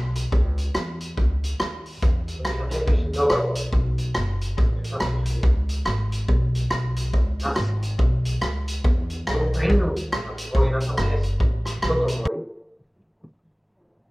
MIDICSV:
0, 0, Header, 1, 3, 480
1, 0, Start_track
1, 0, Key_signature, 4, "minor"
1, 0, Tempo, 426136
1, 363, Time_signature, 4, 2, 24, 8
1, 13827, End_track
2, 0, Start_track
2, 0, Title_t, "Upright bass"
2, 0, Program_c, 0, 32
2, 0, Note_on_c, 0, 35, 86
2, 295, Note_off_c, 0, 35, 0
2, 367, Note_on_c, 0, 37, 108
2, 773, Note_off_c, 0, 37, 0
2, 852, Note_on_c, 0, 40, 93
2, 1255, Note_off_c, 0, 40, 0
2, 1326, Note_on_c, 0, 37, 84
2, 1732, Note_off_c, 0, 37, 0
2, 1811, Note_on_c, 0, 39, 85
2, 2214, Note_off_c, 0, 39, 0
2, 2286, Note_on_c, 0, 40, 107
2, 2766, Note_off_c, 0, 40, 0
2, 2766, Note_on_c, 0, 35, 86
2, 3171, Note_off_c, 0, 35, 0
2, 3241, Note_on_c, 0, 39, 96
2, 3648, Note_off_c, 0, 39, 0
2, 3723, Note_on_c, 0, 35, 75
2, 4130, Note_off_c, 0, 35, 0
2, 4201, Note_on_c, 0, 35, 101
2, 4608, Note_off_c, 0, 35, 0
2, 4696, Note_on_c, 0, 30, 92
2, 5097, Note_off_c, 0, 30, 0
2, 5166, Note_on_c, 0, 33, 98
2, 5571, Note_off_c, 0, 33, 0
2, 5647, Note_on_c, 0, 35, 89
2, 6052, Note_off_c, 0, 35, 0
2, 6124, Note_on_c, 0, 37, 99
2, 6530, Note_off_c, 0, 37, 0
2, 6600, Note_on_c, 0, 32, 96
2, 7008, Note_off_c, 0, 32, 0
2, 7083, Note_on_c, 0, 35, 97
2, 7490, Note_off_c, 0, 35, 0
2, 7563, Note_on_c, 0, 35, 90
2, 8039, Note_off_c, 0, 35, 0
2, 8039, Note_on_c, 0, 37, 111
2, 8448, Note_off_c, 0, 37, 0
2, 8529, Note_on_c, 0, 32, 96
2, 8934, Note_off_c, 0, 32, 0
2, 9002, Note_on_c, 0, 35, 93
2, 9410, Note_off_c, 0, 35, 0
2, 9490, Note_on_c, 0, 37, 89
2, 9895, Note_off_c, 0, 37, 0
2, 9964, Note_on_c, 0, 40, 116
2, 10372, Note_off_c, 0, 40, 0
2, 10459, Note_on_c, 0, 35, 80
2, 10861, Note_off_c, 0, 35, 0
2, 10926, Note_on_c, 0, 39, 90
2, 11418, Note_off_c, 0, 39, 0
2, 11418, Note_on_c, 0, 33, 89
2, 11821, Note_off_c, 0, 33, 0
2, 11887, Note_on_c, 0, 35, 98
2, 12295, Note_off_c, 0, 35, 0
2, 12377, Note_on_c, 0, 30, 98
2, 12781, Note_off_c, 0, 30, 0
2, 12845, Note_on_c, 0, 33, 96
2, 13254, Note_off_c, 0, 33, 0
2, 13331, Note_on_c, 0, 35, 86
2, 13737, Note_off_c, 0, 35, 0
2, 13827, End_track
3, 0, Start_track
3, 0, Title_t, "Drums"
3, 173, Note_on_c, 9, 42, 96
3, 286, Note_off_c, 9, 42, 0
3, 364, Note_on_c, 9, 36, 111
3, 476, Note_off_c, 9, 36, 0
3, 650, Note_on_c, 9, 42, 64
3, 762, Note_off_c, 9, 42, 0
3, 840, Note_on_c, 9, 37, 110
3, 952, Note_off_c, 9, 37, 0
3, 1132, Note_on_c, 9, 42, 77
3, 1245, Note_off_c, 9, 42, 0
3, 1323, Note_on_c, 9, 36, 90
3, 1436, Note_off_c, 9, 36, 0
3, 1618, Note_on_c, 9, 42, 84
3, 1731, Note_off_c, 9, 42, 0
3, 1799, Note_on_c, 9, 37, 106
3, 1911, Note_off_c, 9, 37, 0
3, 2091, Note_on_c, 9, 46, 59
3, 2204, Note_off_c, 9, 46, 0
3, 2278, Note_on_c, 9, 44, 55
3, 2281, Note_on_c, 9, 36, 110
3, 2390, Note_off_c, 9, 44, 0
3, 2393, Note_off_c, 9, 36, 0
3, 2566, Note_on_c, 9, 42, 70
3, 2679, Note_off_c, 9, 42, 0
3, 2757, Note_on_c, 9, 37, 105
3, 2870, Note_off_c, 9, 37, 0
3, 3052, Note_on_c, 9, 42, 78
3, 3057, Note_on_c, 9, 37, 49
3, 3165, Note_off_c, 9, 42, 0
3, 3170, Note_off_c, 9, 37, 0
3, 3238, Note_on_c, 9, 36, 96
3, 3351, Note_off_c, 9, 36, 0
3, 3528, Note_on_c, 9, 42, 73
3, 3641, Note_off_c, 9, 42, 0
3, 3714, Note_on_c, 9, 37, 123
3, 3826, Note_off_c, 9, 37, 0
3, 4002, Note_on_c, 9, 42, 102
3, 4114, Note_off_c, 9, 42, 0
3, 4196, Note_on_c, 9, 36, 99
3, 4309, Note_off_c, 9, 36, 0
3, 4482, Note_on_c, 9, 42, 68
3, 4595, Note_off_c, 9, 42, 0
3, 4669, Note_on_c, 9, 37, 115
3, 4782, Note_off_c, 9, 37, 0
3, 4970, Note_on_c, 9, 42, 72
3, 5083, Note_off_c, 9, 42, 0
3, 5159, Note_on_c, 9, 36, 107
3, 5272, Note_off_c, 9, 36, 0
3, 5453, Note_on_c, 9, 42, 74
3, 5566, Note_off_c, 9, 42, 0
3, 5634, Note_on_c, 9, 37, 104
3, 5746, Note_off_c, 9, 37, 0
3, 5919, Note_on_c, 9, 42, 104
3, 6032, Note_off_c, 9, 42, 0
3, 6118, Note_on_c, 9, 36, 111
3, 6231, Note_off_c, 9, 36, 0
3, 6408, Note_on_c, 9, 42, 75
3, 6520, Note_off_c, 9, 42, 0
3, 6595, Note_on_c, 9, 37, 107
3, 6707, Note_off_c, 9, 37, 0
3, 6894, Note_on_c, 9, 42, 68
3, 7006, Note_off_c, 9, 42, 0
3, 7079, Note_on_c, 9, 36, 99
3, 7192, Note_off_c, 9, 36, 0
3, 7375, Note_on_c, 9, 42, 76
3, 7488, Note_off_c, 9, 42, 0
3, 7552, Note_on_c, 9, 37, 108
3, 7665, Note_off_c, 9, 37, 0
3, 7844, Note_on_c, 9, 42, 105
3, 7957, Note_off_c, 9, 42, 0
3, 8037, Note_on_c, 9, 36, 98
3, 8150, Note_off_c, 9, 36, 0
3, 8329, Note_on_c, 9, 42, 72
3, 8441, Note_off_c, 9, 42, 0
3, 8512, Note_on_c, 9, 37, 106
3, 8624, Note_off_c, 9, 37, 0
3, 8814, Note_on_c, 9, 42, 72
3, 8926, Note_off_c, 9, 42, 0
3, 9001, Note_on_c, 9, 36, 111
3, 9113, Note_off_c, 9, 36, 0
3, 9294, Note_on_c, 9, 42, 81
3, 9406, Note_off_c, 9, 42, 0
3, 9479, Note_on_c, 9, 37, 114
3, 9591, Note_off_c, 9, 37, 0
3, 9774, Note_on_c, 9, 42, 98
3, 9886, Note_off_c, 9, 42, 0
3, 9962, Note_on_c, 9, 36, 117
3, 10074, Note_off_c, 9, 36, 0
3, 10247, Note_on_c, 9, 42, 69
3, 10360, Note_off_c, 9, 42, 0
3, 10442, Note_on_c, 9, 37, 113
3, 10554, Note_off_c, 9, 37, 0
3, 10740, Note_on_c, 9, 42, 71
3, 10853, Note_off_c, 9, 42, 0
3, 10923, Note_on_c, 9, 36, 95
3, 11036, Note_off_c, 9, 36, 0
3, 11222, Note_on_c, 9, 42, 73
3, 11334, Note_off_c, 9, 42, 0
3, 11404, Note_on_c, 9, 37, 123
3, 11517, Note_off_c, 9, 37, 0
3, 11692, Note_on_c, 9, 42, 116
3, 11805, Note_off_c, 9, 42, 0
3, 11881, Note_on_c, 9, 36, 101
3, 11994, Note_off_c, 9, 36, 0
3, 12168, Note_on_c, 9, 42, 77
3, 12280, Note_off_c, 9, 42, 0
3, 12362, Note_on_c, 9, 37, 110
3, 12475, Note_off_c, 9, 37, 0
3, 12651, Note_on_c, 9, 42, 66
3, 12763, Note_off_c, 9, 42, 0
3, 12843, Note_on_c, 9, 36, 90
3, 12956, Note_off_c, 9, 36, 0
3, 13128, Note_on_c, 9, 37, 55
3, 13137, Note_on_c, 9, 42, 85
3, 13240, Note_off_c, 9, 37, 0
3, 13250, Note_off_c, 9, 42, 0
3, 13318, Note_on_c, 9, 37, 113
3, 13431, Note_off_c, 9, 37, 0
3, 13607, Note_on_c, 9, 42, 110
3, 13720, Note_off_c, 9, 42, 0
3, 13827, End_track
0, 0, End_of_file